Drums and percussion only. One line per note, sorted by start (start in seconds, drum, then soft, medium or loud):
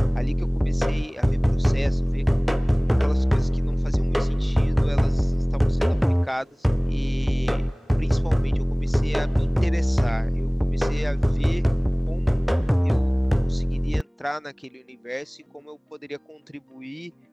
0.19 cajon slap soft
0.40 cajon slap soft
0.51 cajon slap soft
0.61 cajon slap soft
0.81 cajon slap loud
1.02 cajon slap soft
1.09 cajon slap soft
1.16 cajon slap soft
1.23 cajon bass medium
1.44 cajon bass loud
1.65 cajon bass loud
2.06 cajon slap soft
2.13 cajon slap soft
2.20 cajon slap soft
2.27 cajon bass loud
2.48 cajon slap loud
2.69 cajon bass medium
2.90 cajon bass loud
3.01 cajon slap medium
3.16 cajon slap soft
3.22 cajon slap soft
3.27 cajon slap soft
3.31 cajon bass loud
3.52 cajon slap soft
3.73 cajon slap soft
3.84 cajon slap soft
3.94 cajon slap soft
4.15 cajon slap loud
4.36 cajon slap soft
4.43 cajon slap soft
4.50 cajon slap soft
4.56 cajon bass medium
4.77 cajon bass medium
4.98 cajon bass loud
5.19 cajon slap soft
5.26 cajon slap soft
5.33 cajon slap soft
5.40 cajon slap soft
5.61 cajon bass loud
5.81 cajon slap loud
6.02 cajon bass medium
6.65 cajon bass loud
6.86 cajon slap soft
7.06 cajon slap soft
7.17 cajon slap soft
7.27 cajon slap soft
7.48 cajon slap loud
7.69 cajon slap soft
7.76 cajon slap soft
7.83 cajon slap soft
7.90 cajon bass medium
8.11 cajon bass medium
8.31 cajon bass loud
8.52 cajon slap soft
8.73 cajon slap soft
8.80 cajon slap soft
8.87 cajon slap soft
8.94 cajon bass loud
9.15 cajon slap loud
9.36 cajon bass medium
9.56 cajon bass medium
9.77 cajon slap soft
9.83 cajon slap soft
9.88 cajon slap soft
9.93 cajon slap soft
9.98 cajon bass loud
10.19 cajon slap soft
10.40 cajon slap soft
10.51 cajon slap soft
10.61 cajon slap soft
10.81 cajon slap loud
11.02 cajon slap soft
11.09 cajon slap soft
11.16 cajon slap soft
11.23 cajon bass medium
11.44 cajon bass medium
11.65 cajon bass loud
11.86 cajon slap soft
11.93 cajon slap soft
11.99 cajon slap soft
12.06 cajon slap soft
12.27 cajon bass loud
12.48 cajon slap loud
12.69 cajon bass medium
12.90 cajon bass medium
13.11 cajon slap soft
13.18 cajon slap soft
13.25 cajon slap soft
13.31 cajon bass loud
13.52 cajon slap soft
13.73 cajon slap soft
13.84 cajon slap soft
13.94 cajon slap soft